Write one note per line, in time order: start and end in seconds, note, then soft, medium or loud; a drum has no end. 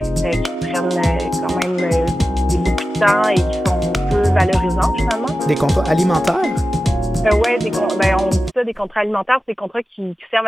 0.00 0.23 F1 loud
0.00 0.28 C4 medium
0.00 0.28 D#4 medium
0.00 0.29 F4 medium
0.00 0.29 G#4 medium
0.00 0.29 C5 medium
0.00 0.48 D#5 medium
0.00 cabasa soft
0.16 high conga medium
0.16 cabasa medium
0.32 0.41 D#1 loud
0.32 0.71 C4 medium
0.32 0.71 D#4 medium
0.32 0.72 F4 medium
0.32 0.72 G#4 medium
0.32 0.72 D#5 medium
0.32 closed hi-hat soft
0.32 cabasa soft
0.32 claves medium
0.45 1.00 F5 medium
0.45 finger snap loud
0.45 closed hi-hat medium
0.45 cabasa soft
0.61 closed hi-hat soft
0.61 high conga medium
0.73 1.00 C4 medium
0.73 1.00 D#4 medium
0.73 1.01 F4 medium
0.73 1.01 G#4 medium
0.73 1.01 C5 loud
0.73 cabasa medium
0.91 closed hi-hat soft
0.91 cabasa soft
0.98 1.04 A#5 medium
1.03 1.45 C4 medium
1.03 1.45 D#4 medium
1.03 1.45 F4 medium
1.03 1.46 G#4 medium
1.03 1.46 C5 loud
1.03 1.58 G#5 loud
1.03 kick loud
1.03 closed hi-hat medium
1.03 high conga medium
1.03 cabasa soft
1.20 closed hi-hat soft
1.33 muted conga medium
1.33 cabasa medium
1.48 1.60 C4 medium
1.48 1.61 D#4 medium
1.48 1.61 F4 medium
1.48 1.61 G#4 medium
1.48 1.62 D#5 loud
1.48 closed hi-hat soft
1.48 muted conga medium
1.48 high conga medium
1.48 cabasa soft
1.62 finger snap loud
1.62 closed hi-hat medium
1.62 cabasa soft
1.77 2.16 C4 medium
1.77 2.17 D#4 medium
1.77 2.17 F4 medium
1.77 2.17 G#4 medium
1.77 2.18 C5 loud
1.77 closed hi-hat soft
1.77 claves medium
1.91 2.05 G#5 medium
1.91 kick medium
1.91 cabasa medium
2.07 closed hi-hat soft
2.07 high conga loud
2.07 low conga medium
2.07 cabasa soft
2.19 2.56 C2 loud
2.19 2.61 C4 medium
2.19 2.61 D#4 medium
2.19 2.62 F#4 medium
2.19 2.62 A#4 medium
2.19 2.62 C5 medium
2.19 3.11 G#5 loud
2.19 kick loud
2.19 closed hi-hat medium
2.19 cabasa soft
2.37 closed hi-hat soft
2.37 cabasa soft
2.49 high conga medium
2.49 cabasa medium
2.64 2.74 A#1 medium
2.64 3.04 C4 medium
2.64 3.04 D#4 medium
2.64 3.04 F#4 medium
2.64 3.05 A#4 medium
2.64 3.05 D#5 medium
2.64 closed hi-hat soft
2.64 cabasa soft
2.64 claves medium
2.78 finger snap loud
2.78 closed hi-hat medium
2.78 cabasa soft
2.95 closed hi-hat soft
2.95 high conga medium
2.95 cabasa soft
3.06 3.33 C4 medium
3.06 3.33 D#4 medium
3.06 3.33 F#4 medium
3.06 3.34 A#4 medium
3.06 3.34 C5 loud
3.06 3.38 F#5 medium
3.06 muted conga medium
3.06 cabasa medium
3.06 claves medium
3.24 closed hi-hat soft
3.24 cabasa soft
3.35 3.62 C4 medium
3.35 3.63 D#4 medium
3.35 3.63 F#4 medium
3.35 3.63 A#4 medium
3.35 3.64 C5 loud
3.35 3.97 D#5 medium
3.35 kick loud
3.35 closed hi-hat medium
3.35 high conga medium
3.35 cabasa soft
3.53 closed hi-hat soft
3.64 4.07 C4 medium
3.64 4.07 D#4 medium
3.64 4.07 F#4 medium
3.64 4.07 A#4 medium
3.64 4.08 C5 medium
3.64 finger snap soft
3.64 kick loud
3.64 cabasa medium
3.82 closed hi-hat soft
3.82 high conga medium
3.82 cabasa soft
3.94 4.15 F#1 medium
3.94 4.50 F#5 medium
3.94 finger snap loud
3.94 closed hi-hat medium
3.94 cabasa soft
4.10 4.18 C4 medium
4.10 4.18 D#4 medium
4.10 4.19 F#4 medium
4.10 4.19 A#4 medium
4.10 4.19 C5 loud
4.10 kick medium
4.10 closed hi-hat soft
4.10 muted conga soft
4.23 4.44 F2 loud
4.23 4.49 C4 medium
4.23 4.50 D#4 medium
4.23 4.50 F#4 medium
4.23 4.50 A#4 medium
4.23 4.51 C5 medium
4.23 low conga medium
4.23 cabasa medium
4.40 closed hi-hat soft
4.40 high conga medium
4.40 cabasa soft
4.52 4.89 A#1 loud
4.52 4.94 A#3 medium
4.52 4.94 C#4 medium
4.52 4.95 F4 medium
4.52 4.95 G#4 medium
4.52 4.95 C5 loud
4.52 4.82 A#5 loud
4.52 kick loud
4.52 closed hi-hat medium
4.52 cabasa soft
4.70 cabasa soft
4.82 5.10 A#5 loud
4.82 high conga loud
4.82 cabasa medium
4.97 5.07 G#1 loud
4.97 5.37 A#3 medium
4.97 5.37 C#4 medium
4.97 5.37 F4 medium
4.97 5.38 G#4 medium
4.97 5.38 C#5 medium
4.97 closed hi-hat soft
4.97 cabasa soft
4.97 claves medium
5.11 finger snap medium
5.11 closed hi-hat medium
5.11 cabasa soft
5.28 closed hi-hat soft
5.28 high conga medium
5.39 5.66 A#3 loud
5.39 5.66 C#4 medium
5.39 5.66 F4 medium
5.39 5.67 G#4 medium
5.39 5.67 C5 loud
5.39 cabasa medium
5.56 closed hi-hat soft
5.56 cabasa soft
5.68 6.10 A#3 medium
5.68 6.11 C#4 medium
5.68 6.11 F4 medium
5.68 6.11 G#4 medium
5.68 6.12 C5 loud
5.68 6.90 G#5 loud
5.68 kick loud
5.68 closed hi-hat medium
5.68 high conga medium
5.68 cabasa soft
5.85 closed hi-hat soft
5.98 muted conga medium
5.98 cabasa medium
6.13 6.26 A#3 medium
6.13 6.26 C#4 medium
6.13 6.27 F4 medium
6.13 6.27 G#4 medium
6.13 6.27 C#5 loud
6.13 closed hi-hat soft
6.13 muted conga medium
6.13 high conga medium
6.13 cabasa soft
6.27 finger snap loud
6.27 closed hi-hat medium
6.27 cabasa soft
6.42 6.82 A#3 medium
6.42 6.82 C#4 medium
6.42 6.83 F4 medium
6.42 6.83 G#4 medium
6.42 6.83 C5 loud
6.42 closed hi-hat soft
6.42 claves medium
6.57 kick medium
6.57 cabasa medium
6.73 closed hi-hat soft
6.73 high conga medium
6.73 low conga medium
6.73 cabasa soft
6.84 7.22 D#1 loud
6.84 7.27 A#3 medium
6.84 7.27 D#4 medium
6.84 7.27 F4 medium
6.84 7.28 F#4 medium
6.84 7.28 C#5 medium
6.84 7.99 F5 medium
6.84 kick loud
6.84 closed hi-hat medium
6.84 cabasa soft
7.03 cabasa soft
7.14 high conga medium
7.14 cabasa medium
7.30 7.40 C#2 loud
7.30 7.70 A#3 medium
7.30 7.70 D#4 medium
7.30 7.70 F4 medium
7.30 7.71 F#4 medium
7.30 7.71 D#5 medium
7.30 closed hi-hat soft
7.30 cabasa soft
7.30 claves medium
7.44 finger snap medium
7.44 closed hi-hat medium
7.44 cabasa soft
7.60 closed hi-hat soft
7.60 high conga medium
7.72 7.99 A#3 medium
7.72 7.99 D#4 medium
7.72 7.99 F4 medium
7.72 8.00 F#4 medium
7.72 8.00 C#5 loud
7.72 muted conga medium
7.72 cabasa medium
7.90 closed hi-hat soft
7.90 cabasa soft
8.01 8.43 A#3 medium
8.01 8.44 D#4 medium
8.01 8.44 F4 medium
8.01 8.44 F#4 medium
8.01 8.45 C#5 loud
8.01 kick loud
8.01 closed hi-hat medium
8.01 high conga medium
8.01 cabasa soft
8.19 closed hi-hat soft
8.31 kick loud
8.31 cabasa medium
8.47 8.52 A#3 medium
8.47 8.52 D#4 medium
8.47 8.52 F4 medium
8.47 closed hi-hat soft
8.47 high conga medium
8.47 cabasa soft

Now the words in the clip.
euh, qui prennent quand même euh, beaucoup de temps et qui sont peu valorisants finalement. Des contrats alimentaires? Euh, con- ben, on dit ça des contrats alimentaires, c'est des contrats qui, qui servent